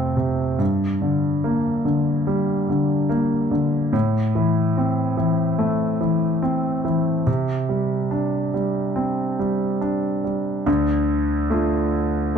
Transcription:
0, 0, Header, 1, 2, 480
1, 0, Start_track
1, 0, Tempo, 835655
1, 346, Time_signature, 4, 2, 24, 8
1, 4183, Tempo, 849858
1, 7058, End_track
2, 0, Start_track
2, 0, Title_t, "Grand piano"
2, 0, Program_c, 0, 0
2, 0, Control_c, 0, 64, 127
2, 0, Note_on_c, 0, 41, 53
2, 0, Note_on_c, 0, 48, 42
2, 0, Note_on_c, 0, 57, 44
2, 0, Note_on_c, 0, 60, 47
2, 87, Note_off_c, 0, 48, 0
2, 96, Note_on_c, 0, 48, 42
2, 318, Note_off_c, 0, 57, 0
2, 320, Note_off_c, 0, 41, 0
2, 325, Note_off_c, 0, 60, 0
2, 334, Note_off_c, 0, 48, 0
2, 336, Note_on_c, 0, 43, 56
2, 354, Control_c, 0, 64, 0
2, 470, Control_c, 0, 64, 127
2, 584, Note_on_c, 0, 50, 41
2, 828, Note_on_c, 0, 58, 45
2, 1054, Note_off_c, 0, 50, 0
2, 1063, Note_on_c, 0, 50, 42
2, 1303, Note_on_c, 0, 55, 47
2, 1539, Note_off_c, 0, 50, 0
2, 1548, Note_on_c, 0, 50, 44
2, 1762, Note_off_c, 0, 58, 0
2, 1777, Note_on_c, 0, 58, 47
2, 2009, Note_off_c, 0, 50, 0
2, 2017, Note_on_c, 0, 50, 42
2, 2235, Note_off_c, 0, 43, 0
2, 2238, Note_off_c, 0, 55, 0
2, 2244, Note_off_c, 0, 58, 0
2, 2252, Note_off_c, 0, 50, 0
2, 2255, Note_on_c, 0, 45, 60
2, 2271, Control_c, 0, 64, 0
2, 2384, Control_c, 0, 64, 127
2, 2500, Note_on_c, 0, 52, 45
2, 2742, Note_on_c, 0, 60, 47
2, 2963, Note_off_c, 0, 52, 0
2, 2971, Note_on_c, 0, 52, 43
2, 3209, Note_on_c, 0, 57, 50
2, 3442, Note_off_c, 0, 52, 0
2, 3450, Note_on_c, 0, 52, 47
2, 3676, Note_off_c, 0, 60, 0
2, 3690, Note_on_c, 0, 60, 48
2, 3924, Note_off_c, 0, 52, 0
2, 3932, Note_on_c, 0, 52, 42
2, 4152, Note_off_c, 0, 57, 0
2, 4153, Note_off_c, 0, 45, 0
2, 4161, Note_off_c, 0, 60, 0
2, 4169, Note_off_c, 0, 52, 0
2, 4174, Note_on_c, 0, 48, 56
2, 4188, Control_c, 0, 64, 0
2, 4283, Control_c, 0, 64, 127
2, 4413, Note_on_c, 0, 55, 41
2, 4650, Note_on_c, 0, 62, 43
2, 4884, Note_off_c, 0, 55, 0
2, 4892, Note_on_c, 0, 55, 40
2, 5129, Note_on_c, 0, 60, 42
2, 5367, Note_off_c, 0, 55, 0
2, 5375, Note_on_c, 0, 55, 41
2, 5591, Note_off_c, 0, 62, 0
2, 5613, Note_on_c, 0, 62, 42
2, 5846, Note_off_c, 0, 55, 0
2, 5854, Note_on_c, 0, 55, 36
2, 6074, Note_off_c, 0, 48, 0
2, 6074, Note_off_c, 0, 60, 0
2, 6083, Note_off_c, 0, 62, 0
2, 6090, Note_off_c, 0, 55, 0
2, 6093, Note_on_c, 0, 38, 61
2, 6093, Note_on_c, 0, 50, 66
2, 6107, Control_c, 0, 64, 0
2, 6195, Control_c, 0, 64, 127
2, 6567, Note_on_c, 0, 57, 45
2, 6571, Note_on_c, 0, 62, 41
2, 6574, Note_on_c, 0, 65, 50
2, 7038, Note_off_c, 0, 57, 0
2, 7040, Note_off_c, 0, 62, 0
2, 7042, Note_off_c, 0, 65, 0
2, 7058, Note_off_c, 0, 38, 0
2, 7058, Note_off_c, 0, 50, 0
2, 7058, End_track
0, 0, End_of_file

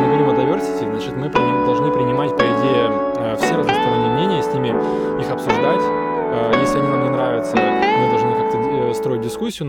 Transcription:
0, 0, Header, 1, 3, 480
1, 0, Start_track
1, 0, Tempo, 1034483
1, 1827, Time_signature, 4, 2, 24, 8
1, 4403, End_track
2, 0, Start_track
2, 0, Title_t, "Clean electric guitar"
2, 0, Program_c, 0, 27
2, 0, Note_on_c, 0, 69, 76
2, 611, Note_off_c, 0, 69, 0
2, 631, Note_on_c, 0, 71, 90
2, 1110, Note_off_c, 0, 71, 0
2, 1112, Note_on_c, 0, 73, 94
2, 1592, Note_on_c, 0, 66, 76
2, 1604, Note_off_c, 0, 73, 0
2, 1623, Note_off_c, 0, 66, 0
2, 1711, Note_on_c, 0, 69, 82
2, 2277, Note_off_c, 0, 69, 0
2, 2277, Note_on_c, 0, 67, 82
2, 2550, Note_off_c, 0, 67, 0
2, 2551, Note_on_c, 0, 71, 86
2, 2895, Note_off_c, 0, 71, 0
2, 2895, Note_on_c, 0, 69, 86
2, 3030, Note_off_c, 0, 69, 0
2, 3032, Note_on_c, 0, 73, 91
2, 3491, Note_off_c, 0, 73, 0
2, 3511, Note_on_c, 0, 66, 81
2, 3631, Note_on_c, 0, 69, 90
2, 3632, Note_off_c, 0, 66, 0
2, 4403, Note_off_c, 0, 69, 0
2, 4403, End_track
3, 0, Start_track
3, 0, Title_t, "Grand piano"
3, 0, Program_c, 1, 0
3, 0, Note_on_c, 1, 50, 86
3, 0, Note_on_c, 1, 54, 84
3, 0, Note_on_c, 1, 57, 78
3, 0, Note_on_c, 1, 61, 101
3, 4, Control_c, 1, 64, 127
3, 341, Note_off_c, 1, 50, 0
3, 344, Note_off_c, 1, 54, 0
3, 347, Note_off_c, 1, 57, 0
3, 350, Note_off_c, 1, 61, 0
3, 620, Note_on_c, 1, 50, 74
3, 626, Note_on_c, 1, 54, 65
3, 632, Note_on_c, 1, 57, 67
3, 639, Note_on_c, 1, 62, 75
3, 915, Note_off_c, 1, 50, 0
3, 918, Note_off_c, 1, 54, 0
3, 921, Note_off_c, 1, 57, 0
3, 925, Note_off_c, 1, 62, 0
3, 1100, Note_on_c, 1, 50, 66
3, 1106, Note_on_c, 1, 54, 59
3, 1112, Note_on_c, 1, 57, 65
3, 1119, Note_on_c, 1, 61, 78
3, 1541, Note_off_c, 1, 50, 0
3, 1544, Note_off_c, 1, 54, 0
3, 1547, Note_off_c, 1, 57, 0
3, 1550, Note_off_c, 1, 61, 0
3, 1579, Note_on_c, 1, 40, 72
3, 1584, Note_on_c, 1, 50, 67
3, 1589, Note_on_c, 1, 54, 67
3, 1592, Control_c, 1, 64, 0
3, 1593, Note_on_c, 1, 57, 62
3, 1598, Note_on_c, 1, 59, 84
3, 1674, Control_c, 1, 64, 127
3, 2063, Note_off_c, 1, 40, 0
3, 2065, Note_off_c, 1, 50, 0
3, 2068, Note_off_c, 1, 54, 0
3, 2070, Note_off_c, 1, 57, 0
3, 2072, Note_off_c, 1, 59, 0
3, 2179, Note_on_c, 1, 40, 66
3, 2184, Note_on_c, 1, 50, 62
3, 2188, Note_on_c, 1, 54, 63
3, 2193, Note_on_c, 1, 57, 61
3, 2197, Note_on_c, 1, 59, 72
3, 2401, Note_off_c, 1, 40, 0
3, 2404, Note_off_c, 1, 50, 0
3, 2406, Note_off_c, 1, 54, 0
3, 2409, Note_off_c, 1, 57, 0
3, 2411, Note_off_c, 1, 59, 0
3, 2538, Note_on_c, 1, 40, 73
3, 2543, Note_on_c, 1, 50, 66
3, 2548, Note_on_c, 1, 54, 64
3, 2552, Note_on_c, 1, 57, 66
3, 2557, Note_on_c, 1, 59, 77
3, 2834, Note_off_c, 1, 40, 0
3, 2837, Note_off_c, 1, 50, 0
3, 2839, Note_off_c, 1, 54, 0
3, 2841, Note_off_c, 1, 57, 0
3, 2843, Note_off_c, 1, 59, 0
3, 3018, Note_on_c, 1, 40, 68
3, 3023, Note_on_c, 1, 50, 62
3, 3028, Note_on_c, 1, 54, 63
3, 3032, Note_on_c, 1, 57, 62
3, 3037, Note_on_c, 1, 62, 79
3, 3460, Note_off_c, 1, 40, 0
3, 3462, Note_off_c, 1, 50, 0
3, 3465, Note_off_c, 1, 54, 0
3, 3467, Note_off_c, 1, 57, 0
3, 3469, Note_off_c, 1, 62, 0
3, 3497, Note_on_c, 1, 45, 75
3, 3502, Note_on_c, 1, 52, 66
3, 3507, Note_on_c, 1, 55, 71
3, 3512, Control_c, 1, 64, 0
3, 3512, Note_on_c, 1, 59, 67
3, 3516, Note_on_c, 1, 61, 81
3, 3587, Control_c, 1, 64, 127
3, 4270, Note_off_c, 1, 45, 0
3, 4272, Note_off_c, 1, 52, 0
3, 4275, Note_off_c, 1, 55, 0
3, 4277, Note_off_c, 1, 59, 0
3, 4279, Note_off_c, 1, 61, 0
3, 4403, End_track
0, 0, End_of_file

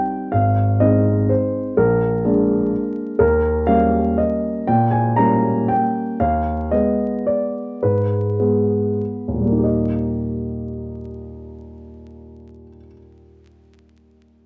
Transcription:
0, 0, Header, 1, 2, 480
1, 0, Start_track
1, 0, Key_signature, -3, "major"
1, 0, Tempo, 477707
1, 331, Time_signature, 3, 2, 24, 8
1, 3690, Tempo, 507185
1, 6570, Tempo, 557621
1, 8010, Tempo, 625652
1, 8970, Tempo, 575264
1, 11370, Tempo, 537153
1, 13105, End_track
2, 0, Start_track
2, 0, Title_t, "Grand piano"
2, 0, Program_c, 0, 0
2, 0, Note_on_c, 0, 55, 33
2, 0, Note_on_c, 0, 60, 30
2, 0, Note_on_c, 0, 63, 34
2, 0, Note_on_c, 0, 79, 54
2, 300, Note_off_c, 0, 55, 0
2, 303, Note_off_c, 0, 60, 0
2, 304, Note_off_c, 0, 63, 0
2, 320, Note_on_c, 0, 77, 57
2, 331, Note_on_c, 0, 32, 41
2, 333, Note_off_c, 0, 79, 0
2, 529, Control_c, 0, 64, 127
2, 794, Note_off_c, 0, 32, 0
2, 803, Note_off_c, 0, 77, 0
2, 805, Note_on_c, 0, 75, 60
2, 808, Note_on_c, 0, 56, 30
2, 817, Note_on_c, 0, 60, 32
2, 817, Note_on_c, 0, 63, 36
2, 1300, Note_on_c, 0, 72, 50
2, 1301, Note_off_c, 0, 75, 0
2, 1314, Control_c, 0, 64, 0
2, 1741, Note_off_c, 0, 56, 0
2, 1745, Note_off_c, 0, 60, 0
2, 1746, Note_off_c, 0, 63, 0
2, 1780, Note_off_c, 0, 72, 0
2, 1781, Note_on_c, 0, 70, 55
2, 1787, Note_on_c, 0, 34, 43
2, 1995, Control_c, 0, 64, 127
2, 2238, Note_off_c, 0, 34, 0
2, 2259, Note_on_c, 0, 56, 33
2, 2259, Note_on_c, 0, 58, 30
2, 2266, Note_on_c, 0, 62, 33
2, 2732, Control_c, 0, 64, 0
2, 3171, Note_off_c, 0, 56, 0
2, 3171, Note_off_c, 0, 58, 0
2, 3175, Note_off_c, 0, 62, 0
2, 3190, Note_off_c, 0, 70, 0
2, 3206, Note_on_c, 0, 70, 59
2, 3215, Note_on_c, 0, 39, 45
2, 3397, Control_c, 0, 64, 127
2, 3681, Note_off_c, 0, 39, 0
2, 3686, Note_on_c, 0, 77, 65
2, 3690, Note_off_c, 0, 70, 0
2, 3696, Note_on_c, 0, 55, 34
2, 3699, Note_on_c, 0, 58, 31
2, 3699, Note_on_c, 0, 61, 33
2, 4166, Note_off_c, 0, 77, 0
2, 4167, Note_on_c, 0, 75, 49
2, 4179, Control_c, 0, 64, 0
2, 4603, Note_off_c, 0, 55, 0
2, 4605, Note_off_c, 0, 58, 0
2, 4605, Note_off_c, 0, 61, 0
2, 4638, Note_off_c, 0, 75, 0
2, 4638, Note_on_c, 0, 79, 64
2, 4647, Note_on_c, 0, 46, 48
2, 4796, Control_c, 0, 64, 127
2, 4862, Note_on_c, 0, 80, 60
2, 4870, Note_off_c, 0, 79, 0
2, 5100, Note_off_c, 0, 46, 0
2, 5102, Note_on_c, 0, 82, 68
2, 5106, Note_off_c, 0, 80, 0
2, 5110, Note_on_c, 0, 55, 31
2, 5118, Note_on_c, 0, 61, 32
2, 5119, Note_on_c, 0, 58, 36
2, 5593, Note_on_c, 0, 79, 57
2, 5596, Note_off_c, 0, 82, 0
2, 5612, Control_c, 0, 64, 0
2, 6045, Note_off_c, 0, 55, 0
2, 6050, Note_off_c, 0, 58, 0
2, 6050, Note_off_c, 0, 61, 0
2, 6080, Note_off_c, 0, 79, 0
2, 6081, Note_on_c, 0, 77, 58
2, 6087, Note_on_c, 0, 39, 42
2, 6267, Control_c, 0, 64, 127
2, 6557, Note_off_c, 0, 39, 0
2, 6569, Note_off_c, 0, 77, 0
2, 6569, Note_on_c, 0, 75, 56
2, 6575, Note_on_c, 0, 56, 31
2, 6581, Note_on_c, 0, 59, 35
2, 6583, Control_c, 0, 64, 0
2, 7043, Note_on_c, 0, 74, 49
2, 7048, Note_off_c, 0, 75, 0
2, 7494, Note_off_c, 0, 56, 0
2, 7497, Note_off_c, 0, 59, 0
2, 7523, Note_off_c, 0, 74, 0
2, 7526, Note_on_c, 0, 71, 48
2, 7533, Note_on_c, 0, 44, 37
2, 7690, Control_c, 0, 64, 127
2, 8000, Note_off_c, 0, 44, 0
2, 8013, Note_on_c, 0, 56, 28
2, 8017, Note_on_c, 0, 59, 27
2, 8485, Control_c, 0, 64, 0
2, 8694, Note_on_c, 0, 39, 30
2, 8740, Note_on_c, 0, 46, 25
2, 8786, Note_on_c, 0, 55, 26
2, 8829, Note_on_c, 0, 58, 26
2, 8878, Note_on_c, 0, 63, 27
2, 8928, Note_on_c, 0, 67, 25
2, 8941, Note_off_c, 0, 56, 0
2, 8943, Note_off_c, 0, 59, 0
2, 8968, Note_on_c, 0, 75, 35
2, 8971, Note_off_c, 0, 71, 0
2, 9154, Control_c, 0, 64, 127
2, 11466, Note_off_c, 0, 39, 0
2, 11519, Note_off_c, 0, 46, 0
2, 11573, Note_off_c, 0, 55, 0
2, 11624, Note_off_c, 0, 58, 0
2, 11681, Note_off_c, 0, 63, 0
2, 11738, Note_off_c, 0, 67, 0
2, 11785, Note_off_c, 0, 75, 0
2, 13105, End_track
0, 0, End_of_file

